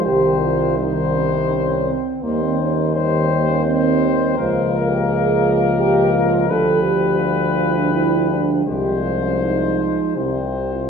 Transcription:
<<
  \new Staff \with { instrumentName = "Flugelhorn" } { \time 3/4 \key c \phrygian \tempo 4 = 83 c''4 c''4. r8 | c''4 c''4 c''4 | bes'2. | b'2. |
c''2 c''4 | }
  \new Staff \with { instrumentName = "French horn section" } { \time 3/4 \key c \phrygian g'8 f'8 ees'16 f'16 des'16 ees'16 des'8 c'8 | bes16 c'16 des'8 c'8 bes16 des'16 c'4 | c''8 bes'16 g'16 aes'4 g'8 f'8 | a'8 g'8 f'8. d'16 e'8 d'8 |
g'8 f'16 des'16 ees'4 e'16 f'16 g'16 f'16 | }
  \new Staff \with { instrumentName = "Euphonium" } { \clef bass \time 3/4 \key c \phrygian g4 g4. r8 | g4 g4 g4 | bes2. | g2. |
aes2 g4 | }
  \new Staff \with { instrumentName = "Euphonium" } { \clef bass \time 3/4 \key c \phrygian ees4 ees4. r8 | ees4 ees4 ees4 | f2.~ | f2. |
f2 c4 | }
  \new Staff \with { instrumentName = "Tuba" } { \clef bass \time 3/4 \key c \phrygian c,2~ c,8 r8 | ees,2. | des,2. | d,2. |
c,2 c,4 | }
>>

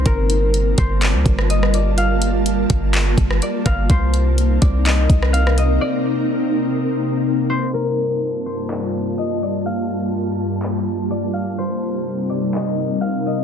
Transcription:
<<
  \new Staff \with { instrumentName = "Harp" } { \time 4/4 \key g \minor \tempo 4 = 125 bes'4. c''8 d''4 ees''8 d''8 | f''2. d''8 f''8 | c''4. d''8 ees''4 f''8 ees''8 | d''2.~ d''8 c''8 |
bes'4. c''8 d''4 ees''8 d''8 | f''2. d''8 f''8 | c''4. d''8 ees''4 f''8 ees''8 | }
  \new Staff \with { instrumentName = "Ambient pad" } { \time 4/4 \key g \minor << { <g f' bes' a''>1~ | <g f' bes' a''>1 | <c ees' bes'>1~ | <c ees' bes'>1 |
<g, bes f' a''>1~ | <g, bes f' a''>1 | <c c' ees' bes'>1 | } \\ { bes1~ | bes1 | c'1~ | c'1 |
g1~ | g1~ | g1 | } >> }
  \new Staff \with { instrumentName = "808-style bass" } { \clef bass \time 4/4 \key g \minor g,,4. g,,8. d,16 g,,4.~ | g,,4. g,,4 g,,8 r8 g,,8 | c,4. c,4 c,4. | r1 |
r1 | r1 | r1 | }
  \new DrumStaff \with { instrumentName = "Drums" } \drummode { \time 4/4 <hh bd>8 hh8 hh8 <hh bd>8 <hc hh>8 <hh bd>16 ss16 hh16 ss16 hh8 | hh8 hh8 hh8 <hh bd>8 <hc hh>8 <hh bd>16 ss16 hh8 <hh bd ss>8 | <hh bd>8 hh8 hh8 <hh bd>8 <hc hh>8 <hh bd>16 ss16 hh16 ss16 hh8 | r4 r4 r4 r4 |
r4 r4 hc4 r4 | r4 r4 hc4 r4 | r4 r4 hc4 r4 | }
>>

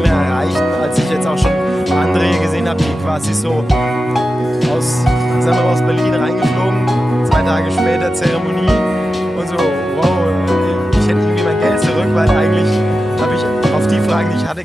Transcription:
<<
  \new Staff \with { instrumentName = "Grand piano" } { \time 4/4 \key fis \mixolydian \tempo 4 = 67 <b fis' b'>8 <dis' b' dis''>4 <cis' cis''>8 <fis' ais' cis'' fis''>4. r8 | <fis' b' dis'' fis''>8 <gis' dis'' gis''>4 <fis' fis''>8 <fis' b' dis'' fis''>8 <dis' dis''>8 <fis' fis''>8 <gis' gis''>8 | <ais' cis'' e'' ais''>8 <fis' ais' fis''>4 <dis' ais' dis''>4 <cis' cis''>8 <cis' cis''>8 <b dis' fis' b'>8~ | <b dis' fis' b'>8. <dis' b' dis''>8. <cis' fis' cis''>4 <b b'>8 <cis' cis''>8 <b b'>8 | }
  \new Staff \with { instrumentName = "French horn" } { \time 4/4 \key fis \mixolydian fis'2 cis'4. r8 | dis'1 | fis'2.~ fis'8 r8 | gis'4 fis'2. | }
  \new Staff \with { instrumentName = "Harmonium" } { \time 4/4 \key fis \mixolydian <fis cis'>1 | fis1 | cis'1 | dis'1 | }
  \new Staff \with { instrumentName = "Harmonium" } { \time 4/4 \key fis \mixolydian b2 <ais cis'>2 | <b dis'>1 | <e fis ais''>1 | <gis fis' b'>1 | }
  \new Staff \with { instrumentName = "Steel-string acoustic guitar" } { \time 4/4 \key fis \mixolydian << { r16 cis'16 fis'16 b8 cis'8 b16 r16 cis'16 ais'16 ais8 cis'8 ais16 | r16 dis'16 fis'16 b8 dis'8 b8 dis'16 fis'16 b8 dis'8 b16 | r16 e'16 fis'16 cis'4 cis'8 e'16 fis'16 cis'4~ cis'16 | r16 dis'16 fis'16 b8 dis'8 b8 dis'16 fis'16 b8 dis'8 b16 | } \\ { fis,8 fis8 cis8 fis8 fis,8 fis8 cis8 fis8 | b,8 fis8 fis,8 fis8 b,8 fis8 fis,8 fis8 | fis,8 ais8 fis,8 ais8 fis,4 fis,8. fis,16 | gis,8 gis8 dis8 gis8 gis,8 gis8 dis8 gis8 | } >> }
  \new Staff \with { instrumentName = "Cello" } { \clef bass \time 4/4 \key fis \mixolydian fis,8 r8 fis4 fis,4 e,16 fis,16 gis,16 ais,16 | b,8 r8 b,2 b,4 | fis,8 r8 fis2 fis,4 | gis,8 r8 gis,2 gis,4 | }
  \new DrumStaff \with { instrumentName = "Drums" } \drummode { \time 4/4 <hh bd>8 hh8 <hh sn>8 <hh bd>8 hh8 hh8 <hh sn>8 hh8 | <hh bd>8 hh8 <hh sn>8 <hh bd>8 hh8 hh8 <hh sn>8 hh8 | <hh bd>8 hh8 <hh sn>8 <hh bd>8 hh8 hh8 <hh sn>8 hh8 | <hh bd>8 hh8 <hh sn>8 <hh bd>8 hh8 hh8 <hh sn>8 hh8 | }
>>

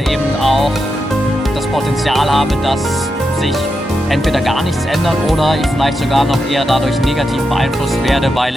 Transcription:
<<
  \new Staff \with { instrumentName = "Grand piano" } { \time 4/4 \key aes \lydian \tempo 4 = 86 ees''4. c''8 aes'8 aes'8 g'8 aes'8 | bes'8 c''8 d''4 ees''4. r8 | f''4. d''8 bes'8 bes'8 aes'8 bes'8 | }
  \new Staff \with { instrumentName = "FM electric piano" } { \time 4/4 \key aes \lydian <aes c' ees' c''>8. <aes c' ees' c''>8. <aes c' ees' c''>8 <aes c' ees' c''>4~ <aes c' ees' c''>16 <aes c' ees' c''>16 <aes ees' f' c''>8~ | <aes ees' f' c''>8. <aes ees' f' aes'>8. <aes ees' f' bes'>8 <aes ees' f' c''>4~ <aes ees' f' c''>16 <g aes ees' f' c''>8. | <bes d' d''>8. <bes d' f' c''>8. <bes d' f' f''>8 <bes d' f' d''>4~ <bes d' f' d''>16 <bes d' f' c''>16 <g ees' f' bes'>8 | }
  \new Staff \with { instrumentName = "Clean electric guitar" } { \time 4/4 \key aes \lydian <c' aes'>16 ees'16 c'16 ees'16 c'16 aes'16 c'16 ees'16 <c' aes'>16 ees'16 c'16 ees'16 c'16 aes'16 c'16 ees'16 | <c' aes'>16 ees'16 c'16 ees'16 c'16 aes'16 c'16 ees'16 <c' aes'>16 ees'16 c'16 ees'16 c'16 aes'16 c'16 ees'16 | <f bes'>16 d'16 bes16 d'16 bes16 bes'16 bes16 d'16 <f bes'>16 d'16 bes16 d'16 bes16 bes'16 f16 f'16 | }
  \new Staff \with { instrumentName = "Picked electric bass" } { \clef bass \time 4/4 \key aes \lydian aes,,8 aes,,8. r16 aes,,8 aes,,8 bes,,8 aes,,8 f,,8~ | f,,8 f,,8. r16 f,,8 f,,8 f,,8 g,,8 aes,,8 | bes,,8 bes,,8. r16 bes,,8 bes,,8 c,8 bes,,8 ees,8 | }
  \new DrumStaff \with { instrumentName = "Drums" } \drummode { \time 4/4 <cymc bd>8 hh16 hh16 <hh ss>8 hh8 <hh bd>8 hh8 <hh ss>16 hh16 <hh bd>8 | hh8 hh8 <hh ss>8 hh8 <hh bd>8 hh8 <hh ss>16 hh16 <hh bd>8 | <hh bd>8 hh16 hh16 <hh ss>8 hh8 <hh bd>8 hh8 <hh ss>16 hh16 <hh bd>8 | }
>>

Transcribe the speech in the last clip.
eben auch das Potenzial habe, dass sich entweder gar nichts ändert oder ich vielleicht sogar noch eher dadurch negativ beeinflusst werde, weil